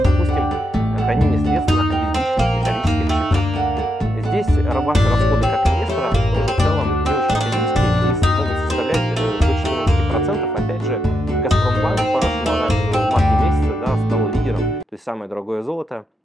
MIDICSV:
0, 0, Header, 1, 5, 480
1, 0, Start_track
1, 0, Tempo, 468750
1, 46, Time_signature, 7, 3, 24, 8
1, 15184, End_track
2, 0, Start_track
2, 0, Title_t, "Nylon-string guitar"
2, 0, Program_c, 0, 24
2, 52, Note_on_c, 0, 62, 68
2, 285, Note_on_c, 0, 69, 45
2, 289, Note_on_c, 0, 74, 42
2, 292, Note_on_c, 0, 78, 47
2, 509, Note_off_c, 0, 69, 0
2, 513, Note_off_c, 0, 62, 0
2, 513, Note_off_c, 0, 74, 0
2, 519, Note_off_c, 0, 78, 0
2, 521, Note_on_c, 0, 69, 50
2, 525, Note_on_c, 0, 74, 45
2, 532, Note_on_c, 0, 78, 49
2, 754, Note_on_c, 0, 57, 68
2, 905, Note_off_c, 0, 69, 0
2, 908, Note_off_c, 0, 74, 0
2, 911, Note_off_c, 0, 78, 0
2, 1001, Note_on_c, 0, 69, 50
2, 1005, Note_on_c, 0, 74, 43
2, 1010, Note_on_c, 0, 78, 52
2, 1222, Note_off_c, 0, 57, 0
2, 1242, Note_on_c, 0, 62, 64
2, 1384, Note_off_c, 0, 69, 0
2, 1387, Note_off_c, 0, 74, 0
2, 1390, Note_off_c, 0, 78, 0
2, 1483, Note_on_c, 0, 69, 51
2, 1489, Note_on_c, 0, 74, 46
2, 1497, Note_on_c, 0, 78, 55
2, 1674, Note_off_c, 0, 69, 0
2, 1677, Note_off_c, 0, 74, 0
2, 1682, Note_off_c, 0, 78, 0
2, 1706, Note_off_c, 0, 62, 0
2, 1722, Note_on_c, 0, 63, 61
2, 1959, Note_on_c, 0, 70, 47
2, 1963, Note_on_c, 0, 75, 40
2, 1968, Note_on_c, 0, 79, 48
2, 2186, Note_off_c, 0, 63, 0
2, 2191, Note_off_c, 0, 70, 0
2, 2193, Note_off_c, 0, 75, 0
2, 2200, Note_off_c, 0, 79, 0
2, 2203, Note_on_c, 0, 70, 46
2, 2208, Note_on_c, 0, 75, 39
2, 2212, Note_on_c, 0, 79, 50
2, 2443, Note_on_c, 0, 58, 65
2, 2585, Note_off_c, 0, 70, 0
2, 2586, Note_off_c, 0, 75, 0
2, 2590, Note_off_c, 0, 79, 0
2, 2678, Note_on_c, 0, 70, 46
2, 2683, Note_on_c, 0, 75, 42
2, 2689, Note_on_c, 0, 79, 56
2, 2905, Note_off_c, 0, 58, 0
2, 2925, Note_on_c, 0, 63, 62
2, 3061, Note_off_c, 0, 70, 0
2, 3063, Note_off_c, 0, 75, 0
2, 3068, Note_off_c, 0, 79, 0
2, 3163, Note_on_c, 0, 70, 51
2, 3165, Note_on_c, 0, 75, 46
2, 3167, Note_on_c, 0, 79, 55
2, 3352, Note_off_c, 0, 75, 0
2, 3353, Note_off_c, 0, 70, 0
2, 3355, Note_off_c, 0, 79, 0
2, 3386, Note_off_c, 0, 63, 0
2, 3400, Note_on_c, 0, 62, 64
2, 3631, Note_on_c, 0, 69, 46
2, 3635, Note_on_c, 0, 74, 41
2, 3642, Note_on_c, 0, 78, 53
2, 3855, Note_off_c, 0, 69, 0
2, 3861, Note_off_c, 0, 74, 0
2, 3863, Note_off_c, 0, 62, 0
2, 3865, Note_off_c, 0, 78, 0
2, 3867, Note_on_c, 0, 69, 48
2, 3873, Note_on_c, 0, 74, 44
2, 3878, Note_on_c, 0, 78, 52
2, 4106, Note_on_c, 0, 57, 62
2, 4254, Note_off_c, 0, 69, 0
2, 4257, Note_off_c, 0, 74, 0
2, 4260, Note_off_c, 0, 78, 0
2, 4342, Note_on_c, 0, 69, 51
2, 4349, Note_on_c, 0, 74, 41
2, 4354, Note_on_c, 0, 78, 54
2, 4575, Note_off_c, 0, 57, 0
2, 4592, Note_on_c, 0, 62, 60
2, 4730, Note_off_c, 0, 69, 0
2, 4735, Note_off_c, 0, 74, 0
2, 4736, Note_off_c, 0, 78, 0
2, 4828, Note_on_c, 0, 69, 52
2, 4834, Note_on_c, 0, 74, 44
2, 4836, Note_on_c, 0, 78, 54
2, 5022, Note_off_c, 0, 69, 0
2, 5023, Note_off_c, 0, 74, 0
2, 5026, Note_off_c, 0, 78, 0
2, 5058, Note_off_c, 0, 62, 0
2, 5072, Note_on_c, 0, 57, 70
2, 5316, Note_on_c, 0, 67, 46
2, 5322, Note_on_c, 0, 69, 38
2, 5327, Note_on_c, 0, 73, 55
2, 5530, Note_off_c, 0, 67, 0
2, 5535, Note_off_c, 0, 69, 0
2, 5537, Note_off_c, 0, 57, 0
2, 5542, Note_off_c, 0, 73, 0
2, 5543, Note_on_c, 0, 67, 48
2, 5547, Note_on_c, 0, 69, 44
2, 5555, Note_on_c, 0, 73, 54
2, 5784, Note_on_c, 0, 52, 70
2, 5930, Note_off_c, 0, 67, 0
2, 5933, Note_off_c, 0, 69, 0
2, 5937, Note_off_c, 0, 73, 0
2, 6024, Note_on_c, 0, 67, 48
2, 6029, Note_on_c, 0, 69, 41
2, 6034, Note_on_c, 0, 73, 53
2, 6244, Note_off_c, 0, 69, 0
2, 6253, Note_off_c, 0, 52, 0
2, 6256, Note_on_c, 0, 69, 58
2, 6410, Note_off_c, 0, 67, 0
2, 6416, Note_off_c, 0, 73, 0
2, 6497, Note_off_c, 0, 69, 0
2, 6506, Note_on_c, 0, 67, 49
2, 6510, Note_on_c, 0, 69, 49
2, 6510, Note_on_c, 0, 73, 54
2, 6700, Note_off_c, 0, 67, 0
2, 6702, Note_off_c, 0, 69, 0
2, 6702, Note_off_c, 0, 73, 0
2, 6760, Note_on_c, 0, 50, 65
2, 6991, Note_on_c, 0, 62, 44
2, 6999, Note_on_c, 0, 66, 42
2, 7004, Note_on_c, 0, 69, 50
2, 7218, Note_off_c, 0, 62, 0
2, 7221, Note_off_c, 0, 50, 0
2, 7222, Note_off_c, 0, 66, 0
2, 7230, Note_on_c, 0, 62, 46
2, 7232, Note_off_c, 0, 69, 0
2, 7237, Note_on_c, 0, 66, 44
2, 7245, Note_on_c, 0, 69, 54
2, 7480, Note_on_c, 0, 57, 65
2, 7614, Note_off_c, 0, 62, 0
2, 7617, Note_off_c, 0, 66, 0
2, 7623, Note_off_c, 0, 69, 0
2, 7709, Note_on_c, 0, 62, 44
2, 7715, Note_on_c, 0, 66, 44
2, 7719, Note_on_c, 0, 69, 49
2, 7940, Note_off_c, 0, 57, 0
2, 7958, Note_on_c, 0, 50, 58
2, 8094, Note_off_c, 0, 62, 0
2, 8096, Note_off_c, 0, 66, 0
2, 8100, Note_off_c, 0, 69, 0
2, 8201, Note_on_c, 0, 62, 47
2, 8208, Note_on_c, 0, 66, 42
2, 8213, Note_on_c, 0, 69, 49
2, 8389, Note_off_c, 0, 62, 0
2, 8391, Note_off_c, 0, 66, 0
2, 8396, Note_off_c, 0, 69, 0
2, 8420, Note_off_c, 0, 50, 0
2, 8438, Note_on_c, 0, 51, 63
2, 8676, Note_on_c, 0, 63, 45
2, 8681, Note_on_c, 0, 67, 40
2, 8685, Note_on_c, 0, 70, 49
2, 8900, Note_off_c, 0, 51, 0
2, 8905, Note_off_c, 0, 63, 0
2, 8907, Note_off_c, 0, 67, 0
2, 8913, Note_off_c, 0, 70, 0
2, 8917, Note_on_c, 0, 63, 46
2, 8922, Note_on_c, 0, 67, 44
2, 8926, Note_on_c, 0, 70, 50
2, 9151, Note_on_c, 0, 58, 67
2, 9299, Note_off_c, 0, 63, 0
2, 9300, Note_off_c, 0, 67, 0
2, 9304, Note_off_c, 0, 70, 0
2, 9391, Note_on_c, 0, 63, 47
2, 9399, Note_on_c, 0, 67, 44
2, 9400, Note_on_c, 0, 70, 56
2, 9616, Note_off_c, 0, 58, 0
2, 9635, Note_on_c, 0, 51, 57
2, 9775, Note_off_c, 0, 63, 0
2, 9780, Note_off_c, 0, 67, 0
2, 9780, Note_off_c, 0, 70, 0
2, 9868, Note_on_c, 0, 63, 46
2, 9873, Note_on_c, 0, 67, 43
2, 9879, Note_on_c, 0, 70, 55
2, 10061, Note_off_c, 0, 63, 0
2, 10064, Note_off_c, 0, 67, 0
2, 10066, Note_off_c, 0, 70, 0
2, 10099, Note_off_c, 0, 51, 0
2, 10117, Note_on_c, 0, 50, 68
2, 10348, Note_on_c, 0, 62, 43
2, 10355, Note_on_c, 0, 66, 41
2, 10355, Note_on_c, 0, 69, 51
2, 10573, Note_off_c, 0, 62, 0
2, 10577, Note_off_c, 0, 69, 0
2, 10578, Note_off_c, 0, 66, 0
2, 10580, Note_off_c, 0, 50, 0
2, 10584, Note_on_c, 0, 62, 43
2, 10590, Note_on_c, 0, 66, 44
2, 10591, Note_on_c, 0, 69, 53
2, 10826, Note_on_c, 0, 57, 61
2, 10972, Note_off_c, 0, 62, 0
2, 10975, Note_off_c, 0, 66, 0
2, 10975, Note_off_c, 0, 69, 0
2, 11075, Note_on_c, 0, 62, 46
2, 11080, Note_on_c, 0, 66, 42
2, 11084, Note_on_c, 0, 69, 52
2, 11295, Note_off_c, 0, 57, 0
2, 11315, Note_on_c, 0, 50, 59
2, 11459, Note_off_c, 0, 62, 0
2, 11459, Note_off_c, 0, 66, 0
2, 11464, Note_off_c, 0, 69, 0
2, 11550, Note_on_c, 0, 62, 53
2, 11557, Note_on_c, 0, 66, 44
2, 11562, Note_on_c, 0, 69, 53
2, 11744, Note_off_c, 0, 62, 0
2, 11748, Note_off_c, 0, 66, 0
2, 11751, Note_off_c, 0, 69, 0
2, 11780, Note_off_c, 0, 50, 0
2, 11803, Note_on_c, 0, 57, 63
2, 12032, Note_on_c, 0, 63, 45
2, 12035, Note_on_c, 0, 69, 40
2, 12043, Note_on_c, 0, 72, 50
2, 12263, Note_off_c, 0, 63, 0
2, 12265, Note_off_c, 0, 57, 0
2, 12270, Note_off_c, 0, 69, 0
2, 12276, Note_off_c, 0, 72, 0
2, 12276, Note_on_c, 0, 63, 50
2, 12283, Note_on_c, 0, 69, 44
2, 12288, Note_on_c, 0, 72, 52
2, 12513, Note_on_c, 0, 57, 66
2, 12660, Note_off_c, 0, 63, 0
2, 12665, Note_off_c, 0, 69, 0
2, 12668, Note_off_c, 0, 72, 0
2, 12757, Note_on_c, 0, 63, 48
2, 12761, Note_on_c, 0, 69, 46
2, 12766, Note_on_c, 0, 72, 52
2, 12981, Note_off_c, 0, 57, 0
2, 13002, Note_on_c, 0, 57, 60
2, 13142, Note_off_c, 0, 63, 0
2, 13144, Note_off_c, 0, 69, 0
2, 13148, Note_off_c, 0, 72, 0
2, 13230, Note_on_c, 0, 63, 50
2, 13238, Note_on_c, 0, 69, 42
2, 13243, Note_on_c, 0, 72, 54
2, 13426, Note_off_c, 0, 63, 0
2, 13431, Note_off_c, 0, 69, 0
2, 13434, Note_off_c, 0, 72, 0
2, 13467, Note_off_c, 0, 57, 0
2, 13473, Note_on_c, 0, 50, 66
2, 13714, Note_on_c, 0, 62, 45
2, 13719, Note_on_c, 0, 66, 43
2, 13726, Note_on_c, 0, 69, 49
2, 13940, Note_off_c, 0, 62, 0
2, 13941, Note_off_c, 0, 69, 0
2, 13942, Note_off_c, 0, 66, 0
2, 13944, Note_off_c, 0, 50, 0
2, 13950, Note_on_c, 0, 62, 48
2, 13956, Note_on_c, 0, 66, 42
2, 13958, Note_on_c, 0, 69, 53
2, 14195, Note_on_c, 0, 57, 67
2, 14342, Note_off_c, 0, 62, 0
2, 14343, Note_off_c, 0, 66, 0
2, 14343, Note_off_c, 0, 69, 0
2, 14441, Note_on_c, 0, 62, 50
2, 14448, Note_on_c, 0, 66, 43
2, 14452, Note_on_c, 0, 69, 55
2, 14667, Note_off_c, 0, 57, 0
2, 14690, Note_on_c, 0, 50, 61
2, 14828, Note_off_c, 0, 62, 0
2, 14834, Note_off_c, 0, 66, 0
2, 14834, Note_off_c, 0, 69, 0
2, 14926, Note_on_c, 0, 62, 49
2, 14932, Note_on_c, 0, 66, 45
2, 14935, Note_on_c, 0, 69, 52
2, 15120, Note_off_c, 0, 62, 0
2, 15124, Note_off_c, 0, 66, 0
2, 15124, Note_off_c, 0, 69, 0
2, 15156, Note_off_c, 0, 50, 0
2, 15184, End_track
3, 0, Start_track
3, 0, Title_t, "Bouzouki"
3, 0, Program_c, 1, 25
3, 45, Note_on_c, 1, 67, 67
3, 1440, Note_off_c, 1, 67, 0
3, 1723, Note_on_c, 1, 63, 90
3, 2191, Note_off_c, 1, 63, 0
3, 2195, Note_on_c, 1, 60, 86
3, 2420, Note_off_c, 1, 60, 0
3, 2450, Note_on_c, 1, 58, 82
3, 2667, Note_off_c, 1, 58, 0
3, 2715, Note_on_c, 1, 57, 75
3, 2933, Note_off_c, 1, 57, 0
3, 2937, Note_on_c, 1, 58, 81
3, 3163, Note_off_c, 1, 58, 0
3, 3168, Note_on_c, 1, 57, 75
3, 3408, Note_off_c, 1, 57, 0
3, 3422, Note_on_c, 1, 58, 76
3, 4086, Note_off_c, 1, 58, 0
3, 5068, Note_on_c, 1, 62, 94
3, 5516, Note_off_c, 1, 62, 0
3, 5558, Note_on_c, 1, 60, 74
3, 5778, Note_off_c, 1, 60, 0
3, 5793, Note_on_c, 1, 58, 88
3, 6033, Note_off_c, 1, 58, 0
3, 6037, Note_on_c, 1, 57, 73
3, 6281, Note_off_c, 1, 57, 0
3, 6291, Note_on_c, 1, 58, 75
3, 6629, Note_off_c, 1, 58, 0
3, 6633, Note_on_c, 1, 60, 81
3, 6750, Note_off_c, 1, 60, 0
3, 6754, Note_on_c, 1, 62, 94
3, 7225, Note_off_c, 1, 62, 0
3, 7229, Note_on_c, 1, 60, 77
3, 7453, Note_off_c, 1, 60, 0
3, 7470, Note_on_c, 1, 62, 90
3, 7522, Note_off_c, 1, 62, 0
3, 7526, Note_on_c, 1, 63, 82
3, 7580, Note_off_c, 1, 63, 0
3, 7584, Note_on_c, 1, 62, 100
3, 7698, Note_off_c, 1, 62, 0
3, 7704, Note_on_c, 1, 60, 81
3, 7930, Note_off_c, 1, 60, 0
3, 7945, Note_on_c, 1, 62, 91
3, 8282, Note_off_c, 1, 62, 0
3, 8429, Note_on_c, 1, 63, 100
3, 8876, Note_off_c, 1, 63, 0
3, 8909, Note_on_c, 1, 60, 84
3, 9133, Note_off_c, 1, 60, 0
3, 9155, Note_on_c, 1, 58, 91
3, 9376, Note_off_c, 1, 58, 0
3, 9385, Note_on_c, 1, 57, 81
3, 9611, Note_off_c, 1, 57, 0
3, 9642, Note_on_c, 1, 58, 86
3, 9879, Note_off_c, 1, 58, 0
3, 9883, Note_on_c, 1, 57, 84
3, 10101, Note_off_c, 1, 57, 0
3, 10110, Note_on_c, 1, 58, 72
3, 10790, Note_off_c, 1, 58, 0
3, 11784, Note_on_c, 1, 63, 93
3, 12261, Note_on_c, 1, 60, 92
3, 12285, Note_off_c, 1, 63, 0
3, 12491, Note_off_c, 1, 60, 0
3, 12508, Note_on_c, 1, 58, 97
3, 12736, Note_off_c, 1, 58, 0
3, 12757, Note_on_c, 1, 57, 88
3, 12981, Note_off_c, 1, 57, 0
3, 13005, Note_on_c, 1, 58, 91
3, 13225, Note_off_c, 1, 58, 0
3, 13245, Note_on_c, 1, 60, 81
3, 13399, Note_off_c, 1, 60, 0
3, 13422, Note_on_c, 1, 57, 59
3, 13486, Note_off_c, 1, 57, 0
3, 13502, Note_on_c, 1, 55, 69
3, 14898, Note_off_c, 1, 55, 0
3, 15184, End_track
4, 0, Start_track
4, 0, Title_t, "Upright bass"
4, 0, Program_c, 2, 32
4, 44, Note_on_c, 2, 38, 89
4, 547, Note_off_c, 2, 38, 0
4, 761, Note_on_c, 2, 33, 84
4, 1245, Note_off_c, 2, 33, 0
4, 1245, Note_on_c, 2, 38, 94
4, 1579, Note_off_c, 2, 38, 0
4, 1721, Note_on_c, 2, 39, 82
4, 2223, Note_off_c, 2, 39, 0
4, 2434, Note_on_c, 2, 34, 82
4, 2771, Note_off_c, 2, 34, 0
4, 2916, Note_on_c, 2, 39, 95
4, 3251, Note_off_c, 2, 39, 0
4, 3390, Note_on_c, 2, 38, 86
4, 3895, Note_off_c, 2, 38, 0
4, 4105, Note_on_c, 2, 33, 84
4, 4444, Note_off_c, 2, 33, 0
4, 4587, Note_on_c, 2, 38, 87
4, 4925, Note_off_c, 2, 38, 0
4, 5069, Note_on_c, 2, 33, 96
4, 5573, Note_off_c, 2, 33, 0
4, 5786, Note_on_c, 2, 40, 84
4, 6124, Note_off_c, 2, 40, 0
4, 6265, Note_on_c, 2, 33, 90
4, 6603, Note_off_c, 2, 33, 0
4, 6755, Note_on_c, 2, 38, 87
4, 7257, Note_off_c, 2, 38, 0
4, 7470, Note_on_c, 2, 33, 86
4, 7806, Note_off_c, 2, 33, 0
4, 7947, Note_on_c, 2, 34, 96
4, 8284, Note_off_c, 2, 34, 0
4, 8418, Note_on_c, 2, 39, 84
4, 8926, Note_off_c, 2, 39, 0
4, 9141, Note_on_c, 2, 34, 81
4, 9480, Note_off_c, 2, 34, 0
4, 9626, Note_on_c, 2, 39, 83
4, 9964, Note_off_c, 2, 39, 0
4, 10102, Note_on_c, 2, 38, 86
4, 10610, Note_off_c, 2, 38, 0
4, 10834, Note_on_c, 2, 33, 78
4, 11170, Note_off_c, 2, 33, 0
4, 11307, Note_on_c, 2, 38, 92
4, 11646, Note_off_c, 2, 38, 0
4, 11789, Note_on_c, 2, 33, 83
4, 12296, Note_off_c, 2, 33, 0
4, 12519, Note_on_c, 2, 39, 85
4, 12855, Note_off_c, 2, 39, 0
4, 13001, Note_on_c, 2, 33, 87
4, 13337, Note_off_c, 2, 33, 0
4, 13486, Note_on_c, 2, 38, 86
4, 13990, Note_off_c, 2, 38, 0
4, 14200, Note_on_c, 2, 33, 84
4, 14539, Note_off_c, 2, 33, 0
4, 14691, Note_on_c, 2, 33, 86
4, 15027, Note_off_c, 2, 33, 0
4, 15184, End_track
5, 0, Start_track
5, 0, Title_t, "Darbuka"
5, 47, Note_on_c, 9, 64, 107
5, 149, Note_off_c, 9, 64, 0
5, 295, Note_on_c, 9, 63, 71
5, 397, Note_off_c, 9, 63, 0
5, 407, Note_on_c, 9, 63, 30
5, 510, Note_off_c, 9, 63, 0
5, 524, Note_on_c, 9, 63, 75
5, 626, Note_off_c, 9, 63, 0
5, 641, Note_on_c, 9, 63, 30
5, 743, Note_off_c, 9, 63, 0
5, 760, Note_on_c, 9, 63, 73
5, 863, Note_off_c, 9, 63, 0
5, 883, Note_on_c, 9, 63, 30
5, 985, Note_off_c, 9, 63, 0
5, 1006, Note_on_c, 9, 63, 70
5, 1108, Note_off_c, 9, 63, 0
5, 1239, Note_on_c, 9, 63, 77
5, 1239, Note_on_c, 9, 64, 74
5, 1341, Note_off_c, 9, 63, 0
5, 1341, Note_off_c, 9, 64, 0
5, 1363, Note_on_c, 9, 64, 52
5, 1465, Note_off_c, 9, 64, 0
5, 1480, Note_on_c, 9, 63, 60
5, 1582, Note_off_c, 9, 63, 0
5, 1600, Note_on_c, 9, 63, 71
5, 1702, Note_off_c, 9, 63, 0
5, 1716, Note_on_c, 9, 64, 87
5, 1819, Note_off_c, 9, 64, 0
5, 1952, Note_on_c, 9, 63, 65
5, 2054, Note_off_c, 9, 63, 0
5, 2432, Note_on_c, 9, 63, 62
5, 2534, Note_off_c, 9, 63, 0
5, 2669, Note_on_c, 9, 63, 60
5, 2771, Note_off_c, 9, 63, 0
5, 2905, Note_on_c, 9, 63, 68
5, 2905, Note_on_c, 9, 64, 61
5, 3008, Note_off_c, 9, 63, 0
5, 3008, Note_off_c, 9, 64, 0
5, 3142, Note_on_c, 9, 63, 68
5, 3245, Note_off_c, 9, 63, 0
5, 3388, Note_on_c, 9, 64, 86
5, 3490, Note_off_c, 9, 64, 0
5, 3622, Note_on_c, 9, 63, 64
5, 3724, Note_off_c, 9, 63, 0
5, 3859, Note_on_c, 9, 63, 71
5, 3961, Note_off_c, 9, 63, 0
5, 4100, Note_on_c, 9, 63, 68
5, 4203, Note_off_c, 9, 63, 0
5, 4337, Note_on_c, 9, 63, 71
5, 4439, Note_off_c, 9, 63, 0
5, 4584, Note_on_c, 9, 63, 70
5, 4584, Note_on_c, 9, 64, 71
5, 4686, Note_off_c, 9, 63, 0
5, 4686, Note_off_c, 9, 64, 0
5, 4823, Note_on_c, 9, 63, 71
5, 4926, Note_off_c, 9, 63, 0
5, 5068, Note_on_c, 9, 64, 101
5, 5171, Note_off_c, 9, 64, 0
5, 5303, Note_on_c, 9, 63, 69
5, 5405, Note_off_c, 9, 63, 0
5, 5550, Note_on_c, 9, 63, 73
5, 5653, Note_off_c, 9, 63, 0
5, 5791, Note_on_c, 9, 63, 70
5, 5893, Note_off_c, 9, 63, 0
5, 6021, Note_on_c, 9, 63, 71
5, 6123, Note_off_c, 9, 63, 0
5, 6265, Note_on_c, 9, 63, 75
5, 6265, Note_on_c, 9, 64, 66
5, 6367, Note_off_c, 9, 63, 0
5, 6367, Note_off_c, 9, 64, 0
5, 6499, Note_on_c, 9, 63, 73
5, 6602, Note_off_c, 9, 63, 0
5, 6737, Note_on_c, 9, 64, 100
5, 6839, Note_off_c, 9, 64, 0
5, 6860, Note_on_c, 9, 63, 29
5, 6962, Note_off_c, 9, 63, 0
5, 6976, Note_on_c, 9, 63, 73
5, 7078, Note_off_c, 9, 63, 0
5, 7103, Note_on_c, 9, 63, 26
5, 7206, Note_off_c, 9, 63, 0
5, 7222, Note_on_c, 9, 63, 69
5, 7324, Note_off_c, 9, 63, 0
5, 7461, Note_on_c, 9, 63, 75
5, 7563, Note_off_c, 9, 63, 0
5, 7583, Note_on_c, 9, 63, 28
5, 7685, Note_off_c, 9, 63, 0
5, 7702, Note_on_c, 9, 63, 68
5, 7804, Note_off_c, 9, 63, 0
5, 7821, Note_on_c, 9, 63, 26
5, 7923, Note_off_c, 9, 63, 0
5, 7935, Note_on_c, 9, 64, 55
5, 8037, Note_off_c, 9, 64, 0
5, 8052, Note_on_c, 9, 64, 54
5, 8154, Note_off_c, 9, 64, 0
5, 8173, Note_on_c, 9, 63, 63
5, 8276, Note_off_c, 9, 63, 0
5, 8296, Note_on_c, 9, 63, 68
5, 8398, Note_off_c, 9, 63, 0
5, 8416, Note_on_c, 9, 64, 85
5, 8518, Note_off_c, 9, 64, 0
5, 8661, Note_on_c, 9, 63, 65
5, 8763, Note_off_c, 9, 63, 0
5, 8895, Note_on_c, 9, 63, 65
5, 8998, Note_off_c, 9, 63, 0
5, 9134, Note_on_c, 9, 63, 63
5, 9236, Note_off_c, 9, 63, 0
5, 9382, Note_on_c, 9, 63, 60
5, 9485, Note_off_c, 9, 63, 0
5, 9621, Note_on_c, 9, 63, 61
5, 9621, Note_on_c, 9, 64, 54
5, 9723, Note_off_c, 9, 63, 0
5, 9723, Note_off_c, 9, 64, 0
5, 9861, Note_on_c, 9, 63, 55
5, 9963, Note_off_c, 9, 63, 0
5, 10101, Note_on_c, 9, 64, 76
5, 10203, Note_off_c, 9, 64, 0
5, 10339, Note_on_c, 9, 63, 56
5, 10441, Note_off_c, 9, 63, 0
5, 10576, Note_on_c, 9, 63, 60
5, 10679, Note_off_c, 9, 63, 0
5, 10820, Note_on_c, 9, 63, 58
5, 10922, Note_off_c, 9, 63, 0
5, 11060, Note_on_c, 9, 63, 64
5, 11163, Note_off_c, 9, 63, 0
5, 11308, Note_on_c, 9, 63, 64
5, 11308, Note_on_c, 9, 64, 61
5, 11410, Note_off_c, 9, 63, 0
5, 11410, Note_off_c, 9, 64, 0
5, 11545, Note_on_c, 9, 63, 61
5, 11648, Note_off_c, 9, 63, 0
5, 11789, Note_on_c, 9, 64, 93
5, 11891, Note_off_c, 9, 64, 0
5, 12032, Note_on_c, 9, 63, 64
5, 12134, Note_off_c, 9, 63, 0
5, 12271, Note_on_c, 9, 63, 64
5, 12374, Note_off_c, 9, 63, 0
5, 12511, Note_on_c, 9, 63, 66
5, 12613, Note_off_c, 9, 63, 0
5, 12743, Note_on_c, 9, 63, 62
5, 12846, Note_off_c, 9, 63, 0
5, 12988, Note_on_c, 9, 63, 66
5, 12988, Note_on_c, 9, 64, 63
5, 13091, Note_off_c, 9, 63, 0
5, 13091, Note_off_c, 9, 64, 0
5, 13228, Note_on_c, 9, 63, 66
5, 13331, Note_off_c, 9, 63, 0
5, 13479, Note_on_c, 9, 64, 89
5, 13581, Note_off_c, 9, 64, 0
5, 13593, Note_on_c, 9, 63, 25
5, 13695, Note_off_c, 9, 63, 0
5, 13709, Note_on_c, 9, 63, 65
5, 13812, Note_off_c, 9, 63, 0
5, 13951, Note_on_c, 9, 63, 63
5, 14054, Note_off_c, 9, 63, 0
5, 14194, Note_on_c, 9, 63, 65
5, 14296, Note_off_c, 9, 63, 0
5, 14315, Note_on_c, 9, 63, 26
5, 14417, Note_off_c, 9, 63, 0
5, 14436, Note_on_c, 9, 63, 65
5, 14539, Note_off_c, 9, 63, 0
5, 14551, Note_on_c, 9, 63, 24
5, 14654, Note_off_c, 9, 63, 0
5, 14675, Note_on_c, 9, 63, 67
5, 14777, Note_off_c, 9, 63, 0
5, 14796, Note_on_c, 9, 63, 25
5, 14898, Note_off_c, 9, 63, 0
5, 14913, Note_on_c, 9, 63, 64
5, 15015, Note_off_c, 9, 63, 0
5, 15184, End_track
0, 0, End_of_file